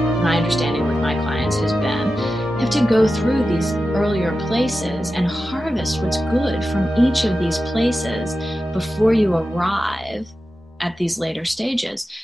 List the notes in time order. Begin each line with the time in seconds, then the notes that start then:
Already playing: A#1 A#2 F3 D4 D#4 F4 D5 D#5 F5 D#6
0.00 D#4 A#4
0.12 D4 F4 D5 D6
0.30 D5 F5
0.44 C4 C5 D5 C6
0.48 F4
0.58 G#4 G#5
0.63 G#3 G#4 A#4 F5
0.74 D#2 A#3 A#4 D#5 A#5
0.78 D#2 D#3 G4 A#4 D#5
0.96 A#4 D#5
1.12 G4 D#5
1.28 D#5 G5
1.43 G#1 G#2 C4 G#4 C5 C6
1.47 C5
1.61 D#4 C5 D#5 D#6
1.65 D#5
1.80 D4 G#4 D5 D#5 D6
1.99 C5 D#5
2.16 A#1 A#2 F3 C4 A#4 C5 D5 C6
2.21 C5
2.36 A#3 A#4 D5 A#5
2.56 G#3 F4 G#4 F5 G#5
2.77 D5
2.95 D#2 D#3 G#3 G#4 A#4 D#5
3.00 D#2 D#3 G#4 G#5
3.19 A#4 D#5
3.41 D#4 G5
3.63 D#5
3.85 D#3 G3 A#3 G4 A#4 G5
4.08 A#4 D#5
4.33 D#4 G5
4.57 D4 D#5
4.79 F3 D#4 A#4
5.04 A#4 D#5
5.27 G3 D#4
5.31 G5
5.54 D#5
5.76 D#2 D#3 D#4 G4 A#4 D#5 G5
5.81 D#3 D#5
5.91 A#3
5.98 G4
6.04 D#5
6.12 G5